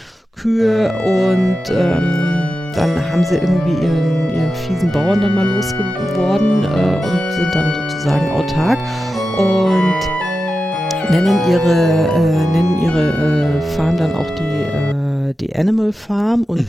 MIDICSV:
0, 0, Header, 1, 5, 480
1, 0, Start_track
1, 0, Key_signature, 3, "major"
1, 0, Tempo, 1071429
1, 270, Time_signature, 4, 2, 24, 8
1, 3147, Tempo, 1058201
1, 4108, Key_signature, 4, "major"
1, 5067, Tempo, 1086957
1, 6685, End_track
2, 0, Start_track
2, 0, Title_t, "Violin"
2, 0, Program_c, 0, 40
2, 269, Note_on_c, 0, 76, 66
2, 750, Note_on_c, 0, 78, 72
2, 757, Note_off_c, 0, 76, 0
2, 1228, Note_on_c, 0, 76, 67
2, 1235, Note_off_c, 0, 78, 0
2, 1590, Note_off_c, 0, 76, 0
2, 1593, Note_on_c, 0, 74, 55
2, 1713, Note_on_c, 0, 76, 58
2, 1720, Note_off_c, 0, 74, 0
2, 2185, Note_off_c, 0, 76, 0
2, 2188, Note_on_c, 0, 78, 71
2, 2664, Note_on_c, 0, 74, 80
2, 2671, Note_off_c, 0, 78, 0
2, 3029, Note_on_c, 0, 76, 68
2, 3036, Note_off_c, 0, 74, 0
2, 3146, Note_on_c, 0, 78, 86
2, 3153, Note_off_c, 0, 76, 0
2, 3623, Note_off_c, 0, 78, 0
2, 3626, Note_on_c, 0, 81, 79
2, 4097, Note_off_c, 0, 81, 0
2, 4109, Note_on_c, 0, 85, 85
2, 4343, Note_off_c, 0, 85, 0
2, 4347, Note_on_c, 0, 83, 91
2, 4591, Note_on_c, 0, 81, 79
2, 4598, Note_off_c, 0, 83, 0
2, 4714, Note_on_c, 0, 80, 77
2, 4721, Note_off_c, 0, 81, 0
2, 4956, Note_on_c, 0, 78, 74
2, 4963, Note_off_c, 0, 80, 0
2, 5072, Note_on_c, 0, 80, 72
2, 5078, Note_off_c, 0, 78, 0
2, 5183, Note_off_c, 0, 80, 0
2, 5186, Note_on_c, 0, 81, 68
2, 5419, Note_off_c, 0, 81, 0
2, 5425, Note_on_c, 0, 83, 71
2, 5460, Note_off_c, 0, 83, 0
2, 5546, Note_on_c, 0, 80, 71
2, 5783, Note_on_c, 0, 78, 65
2, 5790, Note_off_c, 0, 80, 0
2, 6022, Note_on_c, 0, 76, 71
2, 6029, Note_off_c, 0, 78, 0
2, 6685, Note_off_c, 0, 76, 0
2, 6685, End_track
3, 0, Start_track
3, 0, Title_t, "Flute"
3, 0, Program_c, 1, 73
3, 267, Note_on_c, 1, 73, 55
3, 735, Note_off_c, 1, 73, 0
3, 751, Note_on_c, 1, 69, 48
3, 1232, Note_on_c, 1, 73, 51
3, 1239, Note_off_c, 1, 69, 0
3, 1708, Note_off_c, 1, 73, 0
3, 1711, Note_on_c, 1, 71, 55
3, 1947, Note_off_c, 1, 71, 0
3, 1954, Note_on_c, 1, 69, 46
3, 2188, Note_off_c, 1, 69, 0
3, 2193, Note_on_c, 1, 66, 53
3, 3965, Note_off_c, 1, 66, 0
3, 4105, Note_on_c, 1, 69, 73
3, 4584, Note_on_c, 1, 73, 66
3, 4591, Note_off_c, 1, 69, 0
3, 5066, Note_off_c, 1, 73, 0
3, 5071, Note_on_c, 1, 71, 65
3, 5535, Note_off_c, 1, 71, 0
3, 5541, Note_on_c, 1, 66, 59
3, 6011, Note_off_c, 1, 66, 0
3, 6024, Note_on_c, 1, 68, 54
3, 6685, Note_off_c, 1, 68, 0
3, 6685, End_track
4, 0, Start_track
4, 0, Title_t, "Harpsichord"
4, 0, Program_c, 2, 6
4, 268, Note_on_c, 2, 45, 41
4, 494, Note_off_c, 2, 45, 0
4, 512, Note_on_c, 2, 47, 39
4, 736, Note_off_c, 2, 47, 0
4, 755, Note_on_c, 2, 49, 38
4, 977, Note_off_c, 2, 49, 0
4, 988, Note_on_c, 2, 50, 36
4, 1213, Note_off_c, 2, 50, 0
4, 1235, Note_on_c, 2, 52, 38
4, 1235, Note_on_c, 2, 61, 34
4, 1237, Note_on_c, 2, 69, 32
4, 1238, Note_on_c, 2, 73, 32
4, 1456, Note_off_c, 2, 52, 0
4, 1469, Note_on_c, 2, 50, 39
4, 1693, Note_off_c, 2, 50, 0
4, 1709, Note_on_c, 2, 49, 41
4, 1925, Note_off_c, 2, 61, 0
4, 1926, Note_off_c, 2, 69, 0
4, 1926, Note_off_c, 2, 73, 0
4, 1933, Note_off_c, 2, 49, 0
4, 1949, Note_on_c, 2, 47, 44
4, 2173, Note_off_c, 2, 47, 0
4, 2192, Note_on_c, 2, 45, 44
4, 2413, Note_off_c, 2, 45, 0
4, 2434, Note_on_c, 2, 47, 44
4, 2654, Note_off_c, 2, 47, 0
4, 2673, Note_on_c, 2, 49, 43
4, 2893, Note_off_c, 2, 49, 0
4, 2912, Note_on_c, 2, 50, 45
4, 3132, Note_off_c, 2, 50, 0
4, 3146, Note_on_c, 2, 54, 46
4, 3146, Note_on_c, 2, 62, 36
4, 3148, Note_on_c, 2, 66, 38
4, 3150, Note_on_c, 2, 71, 38
4, 3369, Note_off_c, 2, 54, 0
4, 3392, Note_on_c, 2, 50, 41
4, 3612, Note_off_c, 2, 50, 0
4, 3628, Note_on_c, 2, 49, 47
4, 3838, Note_off_c, 2, 62, 0
4, 3839, Note_off_c, 2, 66, 0
4, 3840, Note_off_c, 2, 71, 0
4, 3850, Note_off_c, 2, 49, 0
4, 3867, Note_on_c, 2, 47, 49
4, 4090, Note_off_c, 2, 47, 0
4, 4104, Note_on_c, 2, 45, 50
4, 4107, Note_on_c, 2, 64, 42
4, 4107, Note_on_c, 2, 66, 39
4, 4114, Note_on_c, 2, 73, 39
4, 4328, Note_off_c, 2, 45, 0
4, 4346, Note_on_c, 2, 51, 44
4, 4568, Note_off_c, 2, 51, 0
4, 4587, Note_on_c, 2, 54, 49
4, 4808, Note_off_c, 2, 54, 0
4, 4825, Note_on_c, 2, 51, 48
4, 5048, Note_off_c, 2, 51, 0
4, 5048, Note_off_c, 2, 64, 0
4, 5049, Note_off_c, 2, 66, 0
4, 5052, Note_off_c, 2, 73, 0
4, 5067, Note_on_c, 2, 63, 35
4, 5069, Note_on_c, 2, 47, 45
4, 5072, Note_on_c, 2, 66, 35
4, 5074, Note_on_c, 2, 71, 38
4, 5287, Note_off_c, 2, 47, 0
4, 5300, Note_on_c, 2, 44, 45
4, 5522, Note_off_c, 2, 44, 0
4, 5538, Note_on_c, 2, 42, 45
4, 5761, Note_off_c, 2, 42, 0
4, 5778, Note_on_c, 2, 39, 40
4, 6003, Note_off_c, 2, 39, 0
4, 6004, Note_off_c, 2, 63, 0
4, 6006, Note_off_c, 2, 66, 0
4, 6007, Note_off_c, 2, 71, 0
4, 6022, Note_on_c, 2, 40, 44
4, 6246, Note_off_c, 2, 40, 0
4, 6260, Note_on_c, 2, 42, 41
4, 6486, Note_off_c, 2, 42, 0
4, 6501, Note_on_c, 2, 44, 40
4, 6685, Note_off_c, 2, 44, 0
4, 6685, End_track
5, 0, Start_track
5, 0, Title_t, "Cello"
5, 0, Program_c, 3, 42
5, 273, Note_on_c, 3, 45, 54
5, 497, Note_off_c, 3, 45, 0
5, 513, Note_on_c, 3, 47, 46
5, 750, Note_off_c, 3, 47, 0
5, 756, Note_on_c, 3, 49, 51
5, 997, Note_on_c, 3, 50, 46
5, 1003, Note_off_c, 3, 49, 0
5, 1232, Note_off_c, 3, 50, 0
5, 1235, Note_on_c, 3, 52, 48
5, 1470, Note_off_c, 3, 52, 0
5, 1477, Note_on_c, 3, 50, 46
5, 1714, Note_on_c, 3, 49, 45
5, 1721, Note_off_c, 3, 50, 0
5, 1949, Note_off_c, 3, 49, 0
5, 1952, Note_on_c, 3, 47, 50
5, 2187, Note_off_c, 3, 47, 0
5, 2195, Note_on_c, 3, 45, 58
5, 2434, Note_on_c, 3, 47, 50
5, 2440, Note_off_c, 3, 45, 0
5, 2668, Note_off_c, 3, 47, 0
5, 2670, Note_on_c, 3, 49, 53
5, 2911, Note_on_c, 3, 50, 50
5, 2917, Note_off_c, 3, 49, 0
5, 3149, Note_off_c, 3, 50, 0
5, 3152, Note_on_c, 3, 54, 59
5, 3386, Note_off_c, 3, 54, 0
5, 3391, Note_on_c, 3, 50, 51
5, 3625, Note_off_c, 3, 50, 0
5, 3630, Note_on_c, 3, 49, 56
5, 3864, Note_off_c, 3, 49, 0
5, 3870, Note_on_c, 3, 47, 61
5, 4110, Note_on_c, 3, 45, 63
5, 4117, Note_off_c, 3, 47, 0
5, 4349, Note_off_c, 3, 45, 0
5, 4351, Note_on_c, 3, 51, 59
5, 4584, Note_off_c, 3, 51, 0
5, 4591, Note_on_c, 3, 54, 60
5, 4827, Note_on_c, 3, 51, 54
5, 4834, Note_off_c, 3, 54, 0
5, 5068, Note_off_c, 3, 51, 0
5, 5072, Note_on_c, 3, 47, 56
5, 5302, Note_off_c, 3, 47, 0
5, 5309, Note_on_c, 3, 44, 57
5, 5540, Note_off_c, 3, 44, 0
5, 5549, Note_on_c, 3, 42, 52
5, 5789, Note_on_c, 3, 39, 47
5, 5796, Note_off_c, 3, 42, 0
5, 6024, Note_off_c, 3, 39, 0
5, 6027, Note_on_c, 3, 40, 50
5, 6262, Note_off_c, 3, 40, 0
5, 6267, Note_on_c, 3, 42, 47
5, 6502, Note_off_c, 3, 42, 0
5, 6512, Note_on_c, 3, 44, 52
5, 6685, Note_off_c, 3, 44, 0
5, 6685, End_track
0, 0, End_of_file